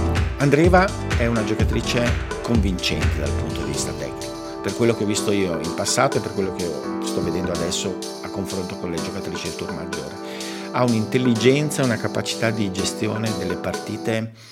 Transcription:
0.00 0.15 E1 loud
0.00 14.14 E4 medium
0.00 14.14 G4 medium
0.00 14.14 A4 medium
0.00 14.14 D5 medium
0.06 closed hi-hat soft
0.16 kick loud
0.16 clap loud
0.16 closed hi-hat medium
0.41 open hi-hat loud
0.54 closed hi-hat medium
0.64 kick loud
0.64 closed hi-hat medium
0.78 closed hi-hat medium
0.88 1.23 G1 loud
0.88 open hi-hat loud
1.01 closed hi-hat soft
1.11 kick loud
1.11 clap loud
1.11 closed hi-hat medium
1.36 1.43 G3 medium
1.36 1.43 B3 medium
1.36 1.43 E4 medium
1.36 1.43 F#4 loud
1.36 open hi-hat loud
1.60 kick loud
1.60 closed hi-hat medium
1.73 2.18 E1 loud
1.73 cross-stick medium
1.73 closed hi-hat soft
1.83 1.91 G3 medium
1.83 1.91 B3 medium
1.83 1.91 E4 medium
1.83 1.91 F#4 medium
1.83 open hi-hat loud
1.96 clap soft
1.96 closed hi-hat soft
2.07 kick loud
2.07 cross-stick medium
2.07 clap loud
2.07 closed hi-hat medium
2.20 2.42 E1 medium
2.20 closed hi-hat soft
2.31 cross-stick medium
2.31 open hi-hat loud
2.44 closed hi-hat medium
2.55 kick loud
2.55 closed hi-hat medium
2.68 closed hi-hat medium
2.79 open hi-hat loud
2.92 3.37 E1 medium
2.92 closed hi-hat soft
3.02 kick loud
3.02 clap loud
3.02 closed hi-hat medium
3.16 closed hi-hat soft
3.26 open hi-hat loud
3.39 3.48 F#1 loud
3.39 closed hi-hat soft
3.49 14.14 G3 medium
3.49 14.14 E4 medium
3.49 14.14 B4 medium
3.49 11.08 F#5 medium
3.49 crash medium
3.49 tambourine soft
3.49 impact medium
3.63 cross-stick medium
3.74 3.85 G3 medium
3.74 3.85 B3 medium
3.74 3.85 E4 medium
3.74 3.85 F#4 medium
3.74 open hi-hat medium
3.74 tambourine medium
3.87 tambourine medium
3.98 tambourine soft
4.21 open hi-hat loud
4.21 tambourine medium
4.35 tambourine soft
4.45 tambourine soft
4.68 open hi-hat medium
4.68 tambourine medium
4.82 tambourine medium
4.92 tambourine soft
5.16 5.24 G3 medium
5.16 5.24 B3 medium
5.16 5.24 E4 medium
5.16 5.24 F#4 medium
5.16 open hi-hat loud
5.16 tambourine medium
5.31 tambourine medium
5.41 tambourine soft
5.54 cross-stick medium
5.64 5.72 G3 medium
5.64 5.72 B3 medium
5.64 5.72 E4 medium
5.64 5.72 F#4 medium
5.64 open hi-hat loud
5.64 tambourine medium
5.78 tambourine medium
5.88 cross-stick medium
5.88 tambourine soft
6.12 cross-stick medium
6.12 open hi-hat loud
6.12 tambourine medium
6.25 tambourine soft
6.36 tambourine soft
6.59 open hi-hat loud
6.59 tambourine medium
6.73 tambourine medium
6.83 7.52 G3 medium
6.83 7.52 B3 medium
6.83 7.52 E4 medium
6.83 7.52 F#4 medium
6.83 tambourine soft
7.07 open hi-hat loud
7.07 tambourine medium
7.21 tambourine medium
7.31 tambourine soft
7.44 cross-stick medium
7.55 7.66 G3 medium
7.55 7.66 B3 medium
7.55 7.66 E4 medium
7.55 7.66 F#4 medium
7.55 open hi-hat loud
7.55 tambourine loud
7.68 tambourine medium
7.78 tambourine soft
8.02 open hi-hat loud
8.02 tambourine medium
8.15 tambourine medium
8.26 tambourine soft
8.50 open hi-hat loud
8.50 tambourine medium
8.63 tambourine soft
8.74 tambourine soft
8.98 9.05 G3 medium
8.98 9.05 B3 medium
8.98 9.05 E4 medium
8.98 9.05 F#4 medium
8.98 open hi-hat loud
8.98 tambourine medium
9.11 tambourine soft
9.21 tambourine soft
9.35 cross-stick medium
9.45 open hi-hat loud
9.45 tambourine medium
9.59 tambourine soft
9.69 cross-stick medium
9.69 tambourine soft
9.93 cross-stick medium
9.93 open hi-hat loud
9.93 tambourine medium
10.06 tambourine soft
10.16 tambourine soft
10.40 open hi-hat loud
10.40 tambourine medium
10.54 tambourine soft
10.65 tambourine soft
10.88 open hi-hat loud
10.88 tambourine medium
11.01 tambourine medium
11.12 14.14 F#5 medium
11.12 tambourine soft
11.25 cross-stick medium
11.35 11.47 G3 medium
11.35 11.47 B3 medium
11.35 11.47 E4 medium
11.35 11.47 F#4 medium
11.35 open hi-hat medium
11.35 tambourine medium
11.49 tambourine medium
11.59 tambourine soft
11.83 open hi-hat loud
11.83 tambourine medium
11.96 tambourine soft
12.08 tambourine soft
12.31 open hi-hat loud
12.31 tambourine medium
12.44 tambourine soft
12.54 tambourine soft
12.79 12.86 G3 medium
12.79 12.86 B3 medium
12.79 12.86 E4 medium
12.79 12.86 F#4 medium
12.79 open hi-hat loud
12.79 tambourine medium
12.92 tambourine soft
13.03 tambourine soft
13.16 cross-stick medium
13.26 13.33 G3 medium
13.26 13.33 B3 medium
13.26 13.33 E4 medium
13.26 13.33 F#4 medium
13.26 open hi-hat medium
13.26 tambourine medium
13.40 tambourine soft
13.50 cross-stick medium
13.50 tambourine soft
13.74 cross-stick medium
13.74 open hi-hat medium
13.74 tambourine medium
13.87 tambourine soft
13.97 tambourine soft

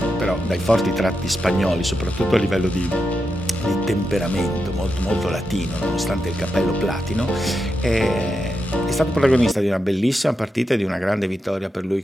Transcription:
0.00 0.38 A#1 medium
0.00 0.27 D4 medium
0.00 0.27 F4 medium
0.00 0.27 A#4 medium
0.00 high conga medium
0.00 short guiro medium
0.20 short guiro medium
0.38 0.74 F2 medium
0.38 high conga soft
0.38 long guiro medium
0.74 1.03 A#1 medium
0.74 0.99 D4 medium
0.74 1.00 F4 medium
0.74 1.00 A#4 medium
0.74 high conga medium
0.74 short guiro medium
0.92 high conga medium
0.92 short guiro medium
1.10 1.83 F1 medium
1.10 long guiro medium
1.29 high conga soft
1.46 1.72 C4 medium
1.46 1.72 F4 medium
1.46 1.72 A4 medium
1.46 high conga medium
1.46 short guiro medium
1.64 short guiro medium
1.82 2.20 C2 medium
1.82 high conga soft
1.82 long guiro medium
2.18 2.48 F1 medium
2.18 2.45 C4 medium
2.18 2.45 F4 medium
2.18 2.45 A4 medium
2.18 high conga medium
2.18 short guiro medium
2.37 high conga medium
2.37 short guiro medium
2.54 3.28 A#1 medium
2.54 long guiro medium
2.74 high conga soft
2.90 3.17 D4 medium
2.90 3.17 F4 medium
2.90 3.17 A#4 medium
2.90 high conga medium
2.90 short guiro medium
3.09 short guiro medium
3.28 3.64 F2 medium
3.28 high conga soft
3.28 long guiro medium
3.63 3.93 A#1 medium
3.63 3.90 D4 medium
3.63 3.90 F4 medium
3.63 3.90 A#4 medium
3.63 high conga medium
3.63 short guiro medium
3.82 short guiro medium
3.99 4.73 F1 medium
3.99 long guiro medium
4.19 high conga soft
4.36 4.62 C4 medium
4.36 4.62 F4 medium
4.36 4.63 A4 medium
4.36 high conga medium
4.36 short guiro medium
4.55 high conga medium
4.55 short guiro medium
4.73 5.10 C2 medium
4.73 high conga soft
4.73 long guiro medium
5.09 5.39 F1 medium
5.09 5.35 C4 medium
5.09 5.35 F4 medium
5.09 5.35 A4 medium
5.09 high conga medium
5.09 short guiro medium
5.27 short guiro medium
5.46 6.19 A#1 medium
5.46 long guiro medium
5.64 high conga soft
5.82 6.08 D4 medium
5.82 6.08 F4 medium
5.82 6.08 A#4 medium
5.82 high conga medium
5.82 short guiro medium
5.99 short guiro medium
6.18 6.57 F2 medium
6.18 high conga soft
6.18 long guiro medium
6.54 6.84 G1 medium
6.54 6.80 D4 medium
6.54 6.81 F4 medium
6.54 6.81 A#4 medium
6.54 high conga medium
6.54 short guiro medium
6.72 short guiro medium
6.91 7.64 F1 medium
6.91 long guiro medium
7.11 high conga soft
7.27 7.53 C4 medium
7.27 7.53 F4 medium
7.27 7.54 A4 medium
7.27 high conga medium
7.27 short guiro medium
7.45 high conga medium
7.45 short guiro medium
7.64 8.01 C2 medium
7.64 high conga soft
7.64 long guiro medium
8.00 8.30 F1 medium
8.00 8.26 C4 medium
8.00 8.26 F4 medium
8.00 8.26 A4 medium
8.00 high conga medium
8.00 short guiro medium
8.19 high conga medium
8.19 short guiro medium
8.36 9.11 A#1 medium
8.36 long guiro medium
8.55 high conga soft
8.72 8.98 D4 medium
8.72 8.99 F4 medium
8.72 8.99 A#4 medium
8.72 high conga medium
8.72 short guiro medium
8.91 short guiro medium
9.09 9.47 F2 medium
9.09 high conga soft
9.09 long guiro medium
9.45 9.52 A#1 medium
9.45 9.52 D4 medium
9.45 9.52 F4 medium
9.45 9.52 A#4 medium
9.45 high conga medium
9.45 short guiro medium

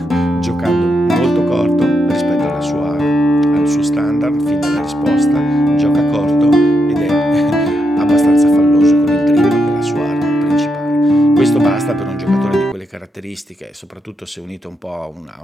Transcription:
0.00 2.39 G3 soft
0.10 2.36 F2 medium
0.10 1.23 C4 medium
0.65 2.99 F3 medium
0.65 1.09 F4 medium
1.10 1.14 E4 loud
1.10 1.17 F4 medium
1.16 1.24 E4 loud
1.24 2.09 D4 medium
1.81 2.39 C4 medium
2.10 4.45 D4 medium
2.39 4.75 D2 medium
2.39 3.55 A3 medium
2.99 5.34 D3 medium
3.57 4.73 A3 soft
4.46 4.62 D4 soft
4.62 4.77 F4 soft
4.76 7.08 D2 medium
5.06 6.23 C4 medium
5.35 7.66 D3 medium
5.67 5.94 D4 soft
5.95 6.52 D4 medium
6.24 7.07 A3 soft
6.52 6.95 F4 loud
6.96 7.09 E4 medium
7.09 9.37 D2 medium
7.09 7.52 D4 medium
7.52 7.66 E4 medium
7.66 9.94 D3 medium
7.66 8.09 F4 medium
7.97 8.51 A3 soft
8.09 8.22 D4 medium
8.23 8.80 D4 medium
8.52 8.79 A3 soft
8.81 9.34 A3 soft
8.81 9.06 D4 soft
9.07 9.36 D4 medium
9.37 9.95 A#2 medium
9.37 9.43 F4 medium
9.44 9.51 G4 medium
9.51 10.21 F4 medium
9.95 11.68 D3 medium
10.21 10.50 E4 medium
10.50 11.36 D4 medium
11.09 11.38 A2 medium
11.36 11.66 A#2 medium
11.36 11.59 F4 medium
11.60 11.67 D4 medium
11.64 12.72 C3 medium
11.64 12.72 E4 medium
12.27 12.72 G3 medium
12.53 12.72 G4 loud

